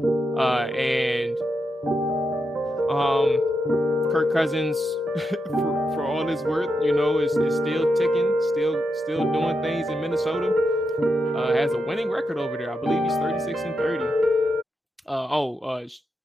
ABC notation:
X:1
M:4/4
L:1/16
Q:1/4=131
K:Gm
V:1 name="Harp"
B3 c B2 c6 d4 | g2 e2 d2 c2 B2 A2 B4 | B3 c B2 c6 d4 | g2 e2 d2 c2 B2 A2 B2 z2 |
B3 c B2 c6 d4 | g2 e2 d2 c2 B2 A2 B4 | B3 c B2 c6 d4 | g2 e2 d2 c2 B2 A2 B2 z2 |]
V:2 name="Grand piano"
[D,B,G]16 | [D,B,G]16 | [D,B,G]16 | [D,B,G]16 |
[D,B,G]16 | [D,B,G]16 | [D,B,G]16 | [D,B,G]16 |]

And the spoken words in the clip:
Uh, and um, Kirk Cousins, for for all his worth, you know, is is still ticking, still still doing things in Minnesota. Uh, has a winning record over there. I believe he's 36 and 30. Uh, oh, uh,